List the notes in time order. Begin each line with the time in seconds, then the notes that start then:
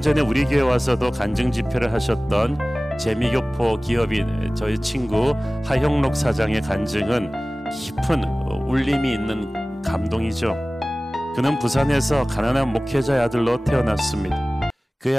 Already playing: D3 A3 C4 F4 A4
0.07 A#1 A3 D5
0.38 C2 C3 C5
0.71 G3
1.01 C4
1.33 A#1 G4
1.65 E4 E5
1.97 C2 G3 G5
2.28 D2 D3
2.60 A3 C5
2.75 D5
2.91 F4 E5
3.22 C2 A4 D5
3.56 F4
3.86 G1 A3
4.18 A1 A3
4.50 F4
4.81 A3
5.12 A1 A3 E5
5.44 E4 C#5
5.75 C#2 C#5 E5 A5
6.07 D2 D3 D5
6.39 A3
6.70 F4 D5
7.02 A3 E5
7.34 D4 F5
7.66 A3 F5
7.97 C2 C3 G5
8.28 G3
8.60 G4
8.92 G3 F5
9.23 F4
9.55 G3 F5
9.86 E2 E3 E5
10.19 B3
10.50 B4 E5
10.82 B3 G#5
11.14 G#4 A#5
11.45 B3 G#5
11.76 A1 A3 A5
12.08 E4
12.40 C#5
12.72 E4
13.03 A4
13.35 E4
13.66 D2 D3 D5
13.98 F4 A5
14.29 D2 A4 G5
14.61 A1 F4 F5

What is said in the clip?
전에 우리 교회 와서도 간증 집회를 하셨던 재미교포 기업인 저희 친구 하형록 사장의 간증은 깊은 울림이 있는 감동이죠. 그는 부산에서 가난한 목회자의 아들로 태어났습니다. 그의